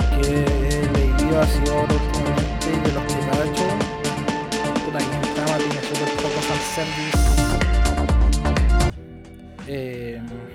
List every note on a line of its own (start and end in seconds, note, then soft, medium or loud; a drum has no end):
0.00 6.62 D3 medium
0.00 6.62 F3 medium
0.00 6.62 A3 medium
0.00 1.08 C4 medium
0.00 6.66 D4 medium
0.00 0.25 F4 medium
0.00 6.62 F4 medium
0.00 0.30 G4 medium
0.00 6.66 A4 medium
0.00 0.63 D5 medium
0.00 0.25 F5 loud
0.00 riser medium
0.11 0.17 D4 loud
0.23 0.31 D2 medium
0.23 0.27 D4 medium
0.23 open hi-hat medium
0.23 maracas medium
0.27 6.66 F5 medium
0.35 0.43 D2 medium
0.35 maracas soft
0.47 0.53 D4 loud
0.47 kick loud
0.47 snare soft
0.47 maracas soft
0.59 0.66 D2 medium
0.59 0.63 D4 medium
0.71 open hi-hat loud
0.71 maracas medium
0.83 0.90 D2 medium
0.83 0.89 D4 loud
0.83 mid tom medium
0.83 maracas soft
0.95 0.98 D4 medium
0.95 kick loud
0.95 snare medium
0.95 maracas soft
1.07 1.33 F4 medium
1.07 1.33 F5 medium
1.18 1.26 D2 medium
1.18 1.25 D4 loud
1.18 open hi-hat medium
1.18 maracas medium
1.31 1.38 D2 medium
1.31 1.34 D4 medium
1.31 maracas soft
1.42 1.60 A4 medium
1.42 1.60 A5 loud
1.42 kick loud
1.42 snare medium
1.42 maracas soft
1.54 1.62 D2 medium
1.54 1.60 D4 loud
1.54 mid tom medium
1.54 maracas soft
1.66 1.70 D4 medium
1.66 1.83 A4 medium
1.66 1.83 A5 medium
1.66 open hi-hat loud
1.66 maracas medium
1.78 1.86 D1 medium
1.78 mid tom medium
1.78 maracas soft
1.90 1.96 D4 loud
1.90 2.16 A4 medium
1.90 2.16 A5 loud
1.90 kick loud
1.90 snare medium
1.90 maracas medium
2.02 2.06 D4 medium
2.14 2.21 D2 medium
2.14 open hi-hat medium
2.14 maracas medium
2.26 2.33 D2 medium
2.26 2.32 D4 loud
2.26 maracas soft
2.37 2.41 D4 medium
2.37 kick loud
2.37 snare medium
2.37 maracas medium
2.50 2.57 D2 medium
2.61 2.67 D4 loud
2.61 open hi-hat loud
2.61 maracas medium
2.73 2.81 D2 medium
2.73 2.77 D4 medium
2.73 maracas soft
2.85 kick loud
2.85 snare medium
2.85 maracas soft
2.97 3.03 D4 loud
2.97 3.23 A4 medium
2.97 3.23 A5 loud
2.97 mid tom medium
3.09 3.17 D2 medium
3.09 3.13 D4 medium
3.09 open hi-hat medium
3.09 maracas medium
3.21 3.28 D2 medium
3.21 maracas soft
3.33 3.39 D4 medium
3.33 3.50 A4 medium
3.33 3.50 A5 medium
3.33 kick loud
3.33 snare medium
3.33 maracas medium
3.45 3.52 D2 medium
3.45 3.49 D4 medium
3.45 mid tom medium
3.45 maracas soft
3.56 3.74 A4 medium
3.56 3.74 A5 medium
3.56 snare medium
3.56 open hi-hat loud
3.56 maracas medium
3.69 3.76 D1 medium
3.69 3.75 D4 medium
3.69 mid tom medium
3.69 maracas soft
3.80 3.84 D4 medium
3.80 4.06 A4 medium
3.80 4.06 A5 medium
3.80 kick loud
3.80 snare medium
3.80 maracas soft
4.04 4.12 D2 loud
4.04 4.10 D4 medium
4.04 snare medium
4.04 open hi-hat medium
4.04 maracas medium
4.17 4.24 D2 medium
4.17 4.20 D4 medium
4.17 maracas soft
4.28 4.34 D4 loud
4.28 4.45 A4 loud
4.28 4.46 A5 medium
4.28 kick loud
4.28 snare medium
4.28 maracas medium
4.40 4.47 D2 medium
4.40 4.44 D4 medium
4.52 4.69 A4 medium
4.52 4.69 A5 medium
4.52 snare medium
4.52 open hi-hat loud
4.52 maracas medium
4.64 4.71 D2 medium
4.64 4.70 D4 loud
4.64 mid tom medium
4.64 maracas soft
4.76 4.79 D4 medium
4.76 5.02 A4 medium
4.76 5.02 A5 medium
4.76 kick loud
4.76 snare medium
4.76 maracas medium
4.99 5.07 D2 medium
4.99 5.06 D4 loud
4.99 snare medium
4.99 open hi-hat medium
4.99 maracas medium
5.12 5.19 D2 medium
5.12 5.15 D4 medium
5.12 maracas soft
5.23 5.29 D4 medium
5.23 5.40 A4 loud
5.23 5.41 A5 loud
5.23 kick loud
5.23 snare loud
5.23 maracas medium
5.35 5.43 D2 medium
5.35 5.39 D4 medium
5.35 snare medium
5.35 mid tom medium
5.35 maracas soft
5.47 5.64 A4 medium
5.47 5.64 A5 medium
5.47 snare medium
5.47 open hi-hat loud
5.47 maracas loud
5.59 5.66 D1 medium
5.59 5.65 D4 loud
5.59 snare medium
5.59 mid tom medium
5.59 maracas soft
5.71 5.77 D4 loud
5.71 5.88 A4 loud
5.71 5.88 A5 loud
5.71 kick loud
5.71 snare loud
5.71 maracas medium
5.83 5.87 D4 medium
5.83 snare medium
5.94 6.02 D2 medium
5.94 6.12 A4 loud
5.94 6.12 A5 medium
5.94 snare loud
5.94 open hi-hat medium
5.94 maracas loud
6.07 6.14 D2 medium
6.07 6.13 D4 loud
6.07 snare medium
6.07 maracas soft
6.18 6.25 D4 loud
6.18 6.36 A4 loud
6.18 6.36 A5 loud
6.18 kick loud
6.18 snare loud
6.18 reverse cymbal medium
6.18 maracas medium
6.25 snare medium
6.31 6.38 D2 medium
6.31 6.34 D4 medium
6.31 snare medium
6.36 snare medium
6.42 6.48 D4 loud
6.42 6.60 A4 loud
6.42 6.60 A5 loud
6.42 snare loud
6.42 open hi-hat loud
6.42 maracas loud
6.48 snare medium
6.54 6.62 D2 medium
6.54 6.58 D4 medium
6.54 snare medium
6.54 maracas soft
6.60 snare medium
7.13 8.90 D3 medium
7.13 8.90 F3 medium
7.13 8.90 A3 medium
7.13 7.17 D4 medium
7.13 8.90 F4 medium
7.13 7.31 F4 loud
7.13 7.31 F5 loud
7.13 kick loud
7.13 crash loud
7.13 impact medium
7.13 maracas medium
7.26 7.33 D2 medium
7.37 7.44 D4 loud
7.37 7.55 F4 medium
7.37 7.55 F5 medium
7.37 mid tom loud
7.37 open hi-hat loud
7.37 maracas medium
7.49 7.57 D1 medium
7.49 7.53 D4 medium
7.49 maracas soft
7.61 7.87 F4 loud
7.61 7.87 F5 medium
7.61 finger snap loud
7.61 kick loud
7.61 maracas medium
7.73 7.79 D4 loud
7.73 maracas soft
7.85 7.93 D2 medium
7.85 7.89 D4 medium
7.85 open hi-hat medium
7.85 maracas medium
7.97 8.05 D2 medium
7.97 maracas soft
8.09 8.15 D4 loud
8.09 kick loud
8.09 mid tom medium
8.09 maracas medium
8.21 8.28 D2 medium
8.21 8.25 D4 medium
8.33 open hi-hat loud
8.33 maracas medium
8.45 8.52 D2 medium
8.45 8.51 D4 loud
8.45 maracas soft
8.57 8.60 D4 medium
8.57 finger snap loud
8.57 kick loud
8.57 maracas medium
8.69 8.90 F4 medium
8.69 8.90 F5 loud
8.69 maracas soft
8.80 8.88 D2 medium
8.80 8.86 D4 loud
8.80 mid tom loud
8.80 open hi-hat loud
8.80 maracas medium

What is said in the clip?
que he leído así ahora últimamente y de los que cacho. Puta, Gintama tiene súper poco fanservice. Eh,